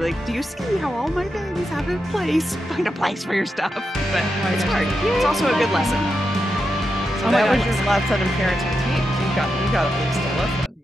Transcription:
Already playing: clean electric guitar A#3 D4
0.10 picked electric bass D2, clean electric guitar D3 A3 D4 F4, kick, open hi-hat
0.35 clean electric guitar A3 D4 F4
0.59 picked electric bass D2, clean electric guitar D3 A3 D4 F4, snare, open hi-hat
1.07 picked electric bass D2, kick, open hi-hat
1.31 picked electric bass D2, clean electric guitar A3 D4 F4
1.55 picked electric bass A1, clean electric guitar D3 A3 D4 F4, snare, open hi-hat
1.79 picked electric bass F2, clean electric guitar F2 C3 F3 A3 C4 F4, kick
2.03 clean electric guitar F2 C3 F3 A3 C4 F4, open hi-hat
2.17 snare
2.27 clean electric guitar F3 A3 C4 F4
2.51 clean electric guitar F2 C3 F3 A3 C4, picked electric bass F2, snare, open hi-hat
2.56 clean electric guitar F4
3.24 clean electric guitar F3 A3 C4 F4
3.48 clean electric guitar F3 A3 C4 F4
3.71 clean electric guitar F3 A3 C4 F4, lead electric guitar G5
3.95 overdriven electric guitar G2 D3 G3 A#3 D4 G4, picked electric bass G2, string section A#4 A5 D6, kick, crash
3.99 string section G4
4.18 overdriven electric guitar G3 A#3 D4 G4, crash
4.42 distorted electric guitar G2 D3, overdriven electric guitar G3 A#3 D4 G4, snare, crash
4.56 snare
4.65 picked electric bass G2, overdriven electric guitar G2 D3 G3 A#3 D4 G4, lead electric guitar D#5, kick, crash
4.90 picked electric bass G2, overdriven electric guitar G3 A#3 D4 G4, kick, crash
5.02 lead electric guitar D5
5.14 picked electric bass G2, overdriven electric guitar G2 D3 G3 A#3 D4 G4, lead electric guitar C5, kick, crash
5.39 overdriven electric guitar G3 A#3 D4, snare, crash
5.43 overdriven electric guitar G4
5.50 lead electric guitar D5
5.61 picked electric bass G2, overdriven electric guitar D4 G4, lead electric guitar A#4, crash
5.65 overdriven electric guitar G3 A#3
5.85 overdriven electric guitar G2 D3 G3 A#3 D4, picked electric bass G2, string section A#5, kick, crash
5.89 overdriven electric guitar G4
6.10 overdriven electric guitar G3 A#3 D4 G4, lead electric guitar D5, crash
6.34 distorted electric guitar G2 D3, overdriven electric guitar G3 A#3 D4 G4, snare, crash
6.47 snare
6.58 picked electric bass G2, overdriven electric guitar G2 D3 G3 A#3 D4 G4, lead electric guitar D5, kick, crash
6.81 picked electric bass G2, overdriven electric guitar G3 A#3 D4 G4, kick, crash
7.05 picked electric bass G2, overdriven electric guitar G2 D3 G3 A#3 D4 G4, kick, crash
7.29 overdriven electric guitar G3 A#3 D4 G4, snare, crash
7.53 picked electric bass C2, overdriven electric guitar C3 F3 C4 F4 G4, string section C5 F5 C6, lead electric guitar C6, kick, crash
7.76 picked electric bass C2, overdriven electric guitar C3 F3 C4 F4 G4, crash
8.01 overdriven electric guitar C4 F4 G4, crash
8.25 distorted electric guitar C3, overdriven electric guitar F3 C4 F4 G4, snare, crash
8.39 snare
8.48 picked electric bass C2, overdriven electric guitar C3 F3 C4 F4 G4, lead electric guitar A5, kick, crash
8.73 picked electric bass C2, overdriven electric guitar F3 C4 F4 G4, kick, crash
8.82 lead electric guitar G5
8.95 picked electric bass C2, overdriven electric guitar C3 F3 C4 F4 G4, lead electric guitar D#5, kick, crash
9.20 overdriven electric guitar F3 C4 F4 G4, snare, crash
9.31 lead electric guitar F5
9.43 picked electric bass C2, overdriven electric guitar C4 F4 G4, lead electric guitar D5, crash
9.66 picked electric bass C2, overdriven electric guitar C3 F3 C4 F4 G4, kick, crash
9.91 overdriven electric guitar C4 F4 G4, lead electric guitar F5, crash
10.14 distorted electric guitar C3, overdriven electric guitar F3 C4 F4 G4, snare, crash
10.28 snare
10.39 picked electric bass C2, overdriven electric guitar C3 F3 C4 F4 G4, lead electric guitar F5, kick, crash
10.63 picked electric bass C2, kick

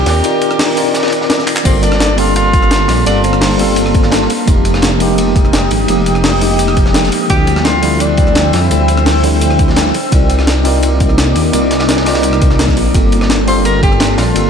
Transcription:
Already playing: tine electric piano D#3 C4 D#4 F4 A#4 D5, tenor saxophone G4, ambient pad A#4 D6
0.06 detuned saw bass D#2, snare, open hi-hat, ride
0.22 tine electric piano C4 D#4 F4 A#4 D5, closed hi-hat, ride
0.41 closed hi-hat, ride
0.51 cross-stick
0.59 snare, closed hi-hat, open hi-hat
0.75 tine electric piano C4 D#4 F4 A#4 D5, open hi-hat, ride
0.94 snare, closed hi-hat, ride
1.03 cross-stick, snare, ride
1.08 snare, ride
1.12 closed hi-hat, ride
1.21 snare
1.30 snare, closed hi-hat, ride
1.38 cross-stick, snare
1.47 clap, open hi-hat, ride
1.56 clap
1.64 detuned saw bass G1, tine electric piano G3 A#3 C4 F4 A4, ambient pad A#3 F5 A5 C6, tenor saxophone C4, kick, closed hi-hat, crash, ride
1.83 tenor saxophone D4, closed hi-hat, ride
1.92 cross-stick, snare
2.00 snare, closed hi-hat, ride
2.16 tine electric piano G3 A#3 C4 F4 A4, tenor saxophone F4, open hi-hat, ride
2.36 tenor saxophone F4, closed hi-hat, ride
2.53 kick, closed hi-hat, ride
2.62 cross-stick
2.71 snare, closed hi-hat, ride
2.88 detuned saw bass A#1, snare, open hi-hat, ride
3.04 detuned saw bass G1, tine electric piano G3 A#3 C4 F4 A4, tenor saxophone D4, closed hi-hat, ride
3.24 tenor saxophone C4, closed hi-hat, ride
3.33 cross-stick
3.41 snare, closed hi-hat, open hi-hat
3.58 tine electric piano G3 A#3 C4 F4 A4, open hi-hat, ride
3.76 closed hi-hat, ride
3.86 cross-stick
3.95 kick, closed hi-hat, ride
4.03 cross-stick, snare
4.12 snare, closed hi-hat, ride
4.21 snare
4.30 ambient pad G5 D#6, open hi-hat, ride
4.46 detuned saw bass F1, tine electric piano F3 G#3 A#3 D#4 G4, kick, closed hi-hat, ride
4.65 closed hi-hat, ride
4.74 cross-stick, snare
4.82 snare, closed hi-hat, ride
4.99 tine electric piano F3 G#3 A#3 D#4 G4, open hi-hat, ride
5.18 closed hi-hat, ride
5.36 kick, closed hi-hat, ride
5.45 cross-stick
5.53 snare, closed hi-hat, ride
5.71 detuned saw bass G#1, open hi-hat, ride
5.87 detuned saw bass F1, tine electric piano F3 G#3 A#3 D#4 G4, closed hi-hat, ride
6.06 closed hi-hat, ride
6.15 cross-stick
6.24 snare, closed hi-hat, open hi-hat
6.40 tine electric piano F3 G#3 A#3 D#4 G4, open hi-hat, ride
6.59 closed hi-hat, ride
6.68 cross-stick
6.77 kick, closed hi-hat, ride
6.86 cross-stick, snare
6.94 snare, closed hi-hat, ride
7.03 snare
7.12 open hi-hat, ride
7.28 detuned saw bass D2, tine electric piano D3 F3 G3 C4 E4, tenor saxophone G4, ambient pad C5 G5 E6, kick, closed hi-hat, ride
7.47 closed hi-hat, ride
7.56 cross-stick, snare
7.65 tenor saxophone F4, snare, closed hi-hat, ride
7.81 tine electric piano D3 F3 G3 C4 E4, open hi-hat, ride
8.00 tenor saxophone D4, closed hi-hat, ride
8.17 kick, closed hi-hat, ride
8.27 cross-stick
8.35 snare, closed hi-hat, ride
8.53 detuned saw bass F2, tenor saxophone E4, snare, open hi-hat, ride
8.69 detuned saw bass D2, tine electric piano D3 F3 G3 C4 E4, closed hi-hat, ride
8.88 closed hi-hat, ride
8.97 cross-stick
9.06 snare, closed hi-hat, open hi-hat
9.22 tine electric piano D3 F3 G3 C4 E4, open hi-hat, ride
9.41 closed hi-hat, ride
9.51 cross-stick
9.59 kick, closed hi-hat, ride
9.68 cross-stick, snare
9.76 snare, closed hi-hat, ride
9.86 snare
9.94 ambient pad A#3 D#4 D6, open hi-hat, ride
10.10 detuned saw bass C2, tine electric piano C4 D#4 F4 A#4 D5, kick, closed hi-hat, ride
10.29 closed hi-hat, ride
10.39 cross-stick, snare
10.47 snare, closed hi-hat, ride
10.63 tine electric piano C4 D#4 F4 A#4 D5, open hi-hat, ride
10.83 closed hi-hat, ride
11.00 kick, closed hi-hat, ride
11.09 cross-stick
11.18 snare, closed hi-hat, ride
11.35 detuned saw bass D#2, open hi-hat, ride
11.52 detuned saw bass C2, tine electric piano C4 D#4 F4 A#4 D5, closed hi-hat, ride
11.71 snare, closed hi-hat, ride
11.80 cross-stick, snare, ride
11.89 snare, closed hi-hat, ride
11.97 snare, ride
12.05 tine electric piano C4 D#4 F4 A#4 D5, snare, open hi-hat, ride
12.15 snare, ride
12.23 closed hi-hat, ride
12.33 cross-stick
12.42 kick, closed hi-hat, ride
12.50 cross-stick, snare
12.59 snare, closed hi-hat, ride
12.68 kick, cross-stick, snare
12.77 detuned saw bass A#1, open hi-hat, ride
12.93 detuned saw bass G1, tine electric piano G3 A#3 C4 F4 A4, ambient pad A5 C6, kick, closed hi-hat, ride
13.12 closed hi-hat, ride
13.21 cross-stick, snare
13.30 snare, closed hi-hat, ride
13.46 tine electric piano G3 A#3 C4 F4 A4, tenor saxophone C5, open hi-hat, ride
13.65 tenor saxophone A#4, closed hi-hat, ride
13.83 tenor saxophone G4, kick, closed hi-hat, ride
13.92 cross-stick
14.00 snare, closed hi-hat, ride
14.18 detuned saw bass A#1, tenor saxophone F4, snare, open hi-hat, ride
14.34 detuned saw bass G1, tine electric piano G3 A#3 C4 F4 A4, closed hi-hat, ride

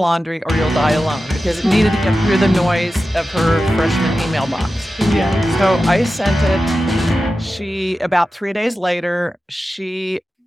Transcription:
0.49 picked electric bass A1, overdriven electric guitar A2 E3, kick, crash
0.59 picked electric bass B1, overdriven electric guitar B2 F#3 B3
0.70 crash
0.79 picked electric bass A1, overdriven electric guitar A2 E3
0.89 snare, clap, crash
1.10 muted picked electric bass stroke, muted overdriven electric guitar stroke, crash
1.30 muted picked electric bass stroke, muted overdriven electric guitar stroke, kick, crash
1.51 crash
1.71 picked electric bass A1, overdriven electric guitar A2 E3, snare, clap, crash
1.82 picked electric bass G2, overdriven electric guitar G3 D4 G4, kick
1.93 crash
2.03 picked electric bass A2, overdriven electric guitar A3 E4, kick
2.13 picked electric bass A1, overdriven electric guitar A2 E3, kick, crash
2.23 picked electric bass B1, overdriven electric guitar B2 F#3 B3
2.35 crash
2.43 picked electric bass A1, overdriven electric guitar A2 E3
2.55 snare, clap, crash
2.75 muted picked electric bass stroke, muted overdriven electric guitar stroke, crash
2.95 muted picked electric bass stroke, muted overdriven electric guitar stroke, kick, crash
3.17 crash
3.37 picked electric bass A1, overdriven electric guitar A2 E3, snare, clap, crash
3.47 picked electric bass G2, overdriven electric guitar G3 D4 G4, kick
3.58 crash
3.67 picked electric bass A2, overdriven electric guitar A3 E4, kick
3.78 picked electric bass A1, overdriven electric guitar A2 E3, kick, crash
3.88 picked electric bass B1, overdriven electric guitar B2 F#3 B3
3.99 crash
4.09 picked electric bass A1, overdriven electric guitar A2 E3
4.19 snare, clap, crash
4.39 muted overdriven electric guitar stroke, muted picked electric bass stroke, crash
4.60 muted overdriven electric guitar stroke, muted picked electric bass stroke, kick, crash
4.82 crash
5.01 picked electric bass A1, overdriven electric guitar A2 E3, snare, clap, crash
5.10 picked electric bass G2, overdriven electric guitar G3 D4 G4, kick
5.22 crash
5.32 picked electric bass A2, overdriven electric guitar A3 E4, kick
5.42 picked electric bass A1, overdriven electric guitar A2 E3, kick, crash
5.52 picked electric bass B1, overdriven electric guitar B2 F#3 B3
5.63 crash
5.73 picked electric bass A1, overdriven electric guitar A2 E3
5.84 snare, clap, crash
6.05 muted picked electric bass stroke, muted overdriven electric guitar stroke, clap, crash
6.25 picked electric bass D2, overdriven electric guitar D3 A3 D4, kick, crash
6.47 picked electric bass E2, overdriven electric guitar E3 B3 E4, kick, crash
6.67 snare, clap
6.87 picked electric bass A1, overdriven electric guitar A2 E3, snare
6.98 picked electric bass E2, overdriven electric guitar E3 B3, snare
7.07 picked electric bass A1, overdriven electric guitar A2 E3 A3 C4 E4, kick, clap, floor tom

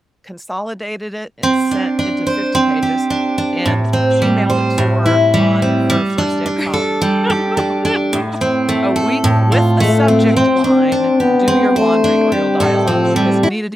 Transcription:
1.43 steel-string acoustic guitar C4
1.71 steel-string acoustic guitar D4
1.99 steel-string acoustic guitar D4
2.27 steel-string acoustic guitar C5
2.55 steel-string acoustic guitar C4
2.83 steel-string acoustic guitar G4
3.10 steel-string acoustic guitar D4
3.38 steel-string acoustic guitar D4
3.66 steel-string acoustic guitar A2
3.93 steel-string acoustic guitar C4
4.22 steel-string acoustic guitar G3
4.50 steel-string acoustic guitar C5
4.78 steel-string acoustic guitar A2
5.06 steel-string acoustic guitar E4
5.34 steel-string acoustic guitar G3
5.62 steel-string acoustic guitar C4
5.90 steel-string acoustic guitar G3
6.18 steel-string acoustic guitar D4
6.46 steel-string acoustic guitar D4
6.74 steel-string acoustic guitar A4
7.02 steel-string acoustic guitar G3
7.30 steel-string acoustic guitar G4
7.57 steel-string acoustic guitar D4
7.85 steel-string acoustic guitar D4
8.13 steel-string acoustic guitar A2
8.41 steel-string acoustic guitar C4
8.69 steel-string acoustic guitar A3
8.96 steel-string acoustic guitar A4
9.24 steel-string acoustic guitar A2
9.52 steel-string acoustic guitar F4
9.80 steel-string acoustic guitar A3, trombone A3
10.08 steel-string acoustic guitar C4
10.37 steel-string acoustic guitar C4, trombone C4
10.64 trombone C4, steel-string acoustic guitar D4
10.92 steel-string acoustic guitar D4
11.20 trombone B3, steel-string acoustic guitar G4
11.48 steel-string acoustic guitar C4
11.76 trombone A3, steel-string acoustic guitar C5
12.04 steel-string acoustic guitar D4
12.32 trombone G3, steel-string acoustic guitar G4
12.60 steel-string acoustic guitar A2 A4
12.88 trombone F3, steel-string acoustic guitar C4
13.16 steel-string acoustic guitar G3, trombone G3
13.43 steel-string acoustic guitar E4

